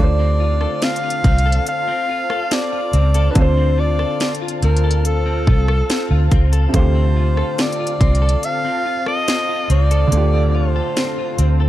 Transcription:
Already playing: fingered electric bass D2, clean electric guitar D3, felt piano A3 D4, ambient pad F4 C5 F5 A5
0.00 felt piano F4 C5, alto saxophone D5
0.19 clean electric guitar C4
0.40 clean electric guitar F4
0.61 clean electric guitar A4, cross-stick
0.82 clean electric guitar C4, alto saxophone F5, snare, closed hi-hat
0.96 closed hi-hat
1.03 clean electric guitar F4
1.10 closed hi-hat
1.24 fingered electric bass C2, clean electric guitar C4, kick, closed hi-hat
1.38 closed hi-hat
1.46 clean electric guitar A4
1.52 closed hi-hat
1.67 alto saxophone F5, closed hi-hat
1.88 clean electric guitar C4
2.09 clean electric guitar F4
2.30 clean electric guitar A4, cross-stick
2.51 clean electric guitar C4, alto saxophone D5, snare, closed hi-hat
2.72 clean electric guitar F4
2.93 fingered electric bass C#2, clean electric guitar C4, closed hi-hat
3.14 clean electric guitar A4, closed hi-hat
3.31 felt piano C4 D4, alto saxophone B4
3.35 fingered electric bass D2, clean electric guitar D3, felt piano F4, alto saxophone C5, kick, closed hi-hat
3.41 felt piano C5
3.57 clean electric guitar C4
3.78 clean electric guitar F4, alto saxophone D5
3.99 clean electric guitar A4, cross-stick
4.20 clean electric guitar C4, snare, closed hi-hat
4.35 closed hi-hat
4.42 clean electric guitar F4
4.48 closed hi-hat
4.62 fingered electric bass D2, clean electric guitar C4, alto saxophone A#4, closed hi-hat
4.77 closed hi-hat
4.84 clean electric guitar A4
4.91 closed hi-hat
5.05 alto saxophone A4, closed hi-hat
5.26 clean electric guitar C4
5.47 fingered electric bass C2, clean electric guitar F4, kick
5.68 clean electric guitar A4, cross-stick
5.89 clean electric guitar C4, snare, closed hi-hat
6.11 fingered electric bass D2, clean electric guitar F4
6.31 fingered electric bass C#2, clean electric guitar C4, kick, closed hi-hat
6.53 clean electric guitar A4, closed hi-hat
6.69 felt piano C3 A3
6.73 fingered electric bass D2, clean electric guitar D3, felt piano F4, alto saxophone C5, kick, closed hi-hat
6.79 felt piano G4
6.95 clean electric guitar C4
7.16 clean electric guitar F4
7.37 clean electric guitar A4, cross-stick
7.58 clean electric guitar C4, alto saxophone D5, snare, closed hi-hat
7.72 closed hi-hat
7.79 clean electric guitar F4
7.87 closed hi-hat
8.01 fingered electric bass C2, clean electric guitar C4, kick, closed hi-hat
8.15 closed hi-hat
8.22 clean electric guitar A4
8.29 closed hi-hat
8.43 alto saxophone F5, closed hi-hat
8.64 clean electric guitar C4
8.86 clean electric guitar F4
9.06 clean electric guitar A4, alto saxophone D#5, cross-stick
9.28 clean electric guitar C4, snare, closed hi-hat
9.49 clean electric guitar F4
9.70 fingered electric bass C#2, clean electric guitar C4, alto saxophone D5, closed hi-hat
9.91 clean electric guitar A4, closed hi-hat
10.07 felt piano D3 A3
10.12 fingered electric bass D2, clean electric guitar D3, felt piano F4, closed hi-hat
10.17 felt piano G4
10.34 clean electric guitar C4
10.55 clean electric guitar F4, alto saxophone C5
10.76 clean electric guitar A4
10.97 clean electric guitar C4, snare, closed hi-hat
11.18 clean electric guitar F4
11.38 fingered electric bass D2, clean electric guitar C4, closed hi-hat
11.60 clean electric guitar A4

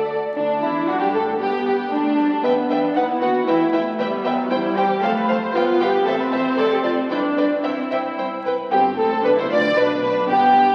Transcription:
Already playing: cello section D2, double bass section D2, violin section A4 D5
0.10 viola section D5
0.36 double bass section D2, violin section D4, cello section D4, viola section D4
0.61 double bass section E2, violin section E4, cello section E4
0.87 double bass section F#2, violin section F#4, cello section F#4
1.00 double bass section G2, violin section G4, cello section G4
1.13 double bass section A2, cello section A4, violin section A4
1.39 double bass section G2, viola section B3, violin section G4, cello section G4
1.66 double bass section G2, cello section G4, violin section G4
1.91 double bass section D2, viola section A3, cello section D4, violin section D4
2.18 viola section G3
2.43 double bass section E2, cello section B3, viola section B3, violin section B4 E5 G5
2.69 double bass section E2, cello section D4, violin section B4 E5 G5
2.95 double bass section D#2, cello section D#4, violin section B4 F#5
3.09 cello section E4
3.21 double bass section D#2, cello section F#4, violin section B4 F#5
3.47 double bass section E2, viola section A3, cello section E4, violin section B4 E5 G5
3.73 double bass section E2, cello section E4, violin section B4 E5 G5
3.99 double bass section E2, viola section G3, cello section B3, violin section B4 E5 G5
4.25 double bass section E2, viola section F#3, violin section B4 E5 G5
4.50 double bass section E2, viola section G3, cello section E4, violin section C5 G5
4.76 double bass section E2, cello section G4, violin section C5 G5
5.02 double bass section F2, viola section A3, cello section A4, violin section C5 F5 A5
5.16 cello section B4
5.28 double bass section F2, violin section C5 F5 A5, cello section C5
5.54 double bass section G1, viola section B3, cello section F4, violin section B4 F5 G5
5.80 double bass section G1, cello section G4, violin section B4 F5 G5
6.05 double bass section A1, viola section C4, cello section A4, violin section C5 E5 A5
6.19 cello section B4
6.31 double bass section A1, cello section C5, violin section C5 E5 A5
6.57 double bass section F1, cello section A4, violin section D5 A5
6.71 cello section G4
6.84 double bass section F1, cello section F4, violin section D5 A5
7.10 double bass section G1, viola section D4, cello section E4, violin section B4 D5 G5
7.37 double bass section G1, cello section D4, violin section B4 D5 G5
7.63 double bass section C2, cello section C4, viola section E4, violin section C5 E5 G5
7.90 double bass section C2, violin section C5 E5 G5
8.18 double bass section C2, violin section C5 G5
8.45 double bass section C2, violin section B4 G5
8.71 double bass section G1, cello section G2, viola section C4, violin section G4
8.97 double bass section A1, cello section A2, viola section C4, violin section A4
9.24 double bass section B1, cello section B2, viola section D4, violin section B4
9.36 cello section C3, viola section E4, violin section C5
9.49 double bass section D2, cello section D3, viola section F4, violin section D5
9.75 double bass section B1, cello section B2, viola section D4, violin section B4
10.01 double bass section B1, cello section B2, viola section D4, violin section B4
10.28 double bass section G1, cello section G2, viola section B3, violin section G4

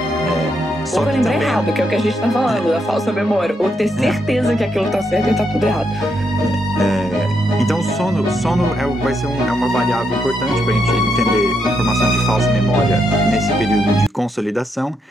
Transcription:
Already playing: double bass section D#2, cello section D#2, viola section C4 F4, violin section G4 D#5 C6
0.50 violin section A#5
0.95 double bass section G#1, cello section G#2, viola section C4 D#4, violin section G#4 C5 G#5
3.21 violin section C#5
3.62 double bass section G#1, cello section G#2, viola section B3 D#4, violin section G#4 D#5
4.03 viola section B3 D#4, violin section G#4 D#5
4.43 viola section B3 D#4, violin section G#4 D#5 E5
4.83 double bass section G#1, cello section G#2, viola section B3 D#4, violin section G#4 D#5 F#5
5.22 viola section B3 D#4, violin section G#4 D#5
5.61 viola section B3 D#4, violin section G#4 D#5 G#5
6.00 double bass section G1, cello section G2, viola section A#3 D#4, violin section A#4 D#5 A#5
6.37 viola section A#3 D#4, violin section A#4 D#5
6.74 viola section A#3 D#4, violin section A#4 D#5
7.11 double bass section G#1, cello section G#2, viola section B3 D#4, violin section G#4 D#5 B5
7.49 viola section B3 D#4, violin section G#4 D#5
7.87 viola section B3 D#4, violin section G#4 D#5 E5
8.24 double bass section B1, cello section B2, viola section B3 D#4, violin section F#4 D#5 F#5
8.63 viola section B3 D#4, violin section F#4 D#5
9.01 viola section B3 D#4, violin section F#4 D#5 G#5
9.38 double bass section B1, cello section B2, viola section B3 D#4, violin section F#4 D#5 A#5
9.74 viola section B3 D#4, violin section F#4 D#5
10.11 viola section B3 D#4, violin section F#4 D#5 B5
10.49 double bass section A#1, cello section A#2, viola section C#4 F#4, violin section F#4 A#4 C#6
10.87 viola section C#4 F#4, violin section F#4 A#4
11.25 viola section C#4 F#4, violin section F#4 A#4
11.63 double bass section B1, cello section B2, viola section B3 D#4, violin section F#4 D#5 D#6
12.01 viola section B3 D#4, violin section F#4 D#5
12.37 viola section B3 D#4, violin section F#4 D#5
12.73 double bass section G#1, cello section G#2, viola section C4 D#4, violin section G#4 D#5 F5
13.11 viola section C4 D#4, violin section G#4 D#5
13.49 viola section C4 D#4, violin section G#4 D#5 G5
13.87 double bass section G#1, cello section G#2, viola section C4 D#4, violin section G#4 D#5 G#5

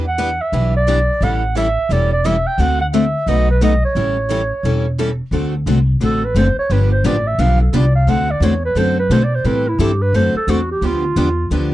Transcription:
Already playing: upright bass E2
0.07 clarinet F#5
0.18 steel-string acoustic guitar E3 G3 B3 D4 E4 G4 B4
0.41 clarinet E5
0.52 upright bass B1, steel-string acoustic guitar E3 G3 B3 D4 E4 G4 B4
0.76 clarinet D5
0.87 steel-string acoustic guitar E3 G3 B3 D4 E4 G4 B4
1.21 upright bass A1, steel-string acoustic guitar E3 G3 C#4 E4 A4, clarinet F#5
1.55 steel-string acoustic guitar E3 G3 C#4 E4 A4, clarinet E5
1.89 upright bass E1, steel-string acoustic guitar E3 G3 C#4 E4 A4, clarinet D5
2.13 clarinet D5
2.24 steel-string acoustic guitar E3 G3 C#4 E4 A4, clarinet E5
2.47 clarinet G5
2.58 upright bass D2, steel-string acoustic guitar D3 A3 C4 F#4 A4, clarinet F#5
2.81 clarinet F#5
2.93 steel-string acoustic guitar D3 A3 C4 F#4 A4, clarinet E5
3.26 upright bass B1, steel-string acoustic guitar B2 F#3 A3 D#4 F#4 B4, clarinet D#5
3.50 clarinet B4
3.61 steel-string acoustic guitar B2 F#3 A3 D#4 F#4 B4, clarinet D#5
3.85 clarinet C#5
3.95 upright bass A1, steel-string acoustic guitar E3 G3 C#4 E4 A4
4.29 steel-string acoustic guitar E3 G3 C#4 E4 A4
4.63 upright bass E1, steel-string acoustic guitar E3 G3 C#4 E4 A4
4.98 steel-string acoustic guitar E3 G3 C#4 E4 A4
5.31 upright bass D2, steel-string acoustic guitar D3 A3 C4 F#4 A4
5.66 upright bass C2, steel-string acoustic guitar D3 A3 C4 F#4 A4
6.00 upright bass A1, steel-string acoustic guitar D3 A3 C4 F#4 A4, clarinet A4
6.24 clarinet B4
6.34 upright bass F#1, steel-string acoustic guitar D3 A3 C4 F#4 A4, clarinet C5
6.56 clarinet C#5, muted upright bass stroke
6.70 upright bass G1, steel-string acoustic guitar D3 F3 B3 D4 G4, clarinet B4
6.92 clarinet C5
7.04 upright bass A1, steel-string acoustic guitar D3 F3 B3 D4 G4, clarinet D5
7.27 clarinet E5
7.38 upright bass B1, steel-string acoustic guitar D3 F3 B3 D4 G4, clarinet F5
7.62 clarinet A4
7.73 upright bass C2, steel-string acoustic guitar D3 F3 B3 D4 G4, clarinet D5
7.95 clarinet F5
8.07 upright bass D2, steel-string acoustic guitar D3 A3 C4 F#4 A4, clarinet F#5
8.31 clarinet D5
8.40 upright bass E2, steel-string acoustic guitar D3 A3 C4 F#4 A4, clarinet C#5
8.65 clarinet B4
8.75 upright bass F#2, steel-string acoustic guitar D3 A3 C4 F#4 A4, clarinet C5
8.99 clarinet B4
9.09 upright bass B2, steel-string acoustic guitar D3 A3 C4 F#4 A4, clarinet C5
9.24 clarinet D5
9.35 clarinet C5
9.44 upright bass A2, steel-string acoustic guitar E3 G3 C4 E4 A4, clarinet B4
9.68 clarinet E4
9.79 upright bass G2, steel-string acoustic guitar E3 G3 C4 E4 A4, clarinet G4
10.02 clarinet B4
10.13 upright bass F#2, steel-string acoustic guitar D3 A3 C4 F#4 A4, clarinet C5
10.34 clarinet A4, muted upright bass stroke
10.47 upright bass E2, steel-string acoustic guitar D3 A3 C4 F#4 A4, clarinet F#4
10.72 clarinet G4
10.81 upright bass D2, steel-string acoustic guitar D3 F3 B3 D4 G4
10.85 clarinet F4
11.16 upright bass E2, steel-string acoustic guitar D3 F3 B3 D4 G4
11.50 upright bass D2, steel-string acoustic guitar D3 F3 B3 D4 G4

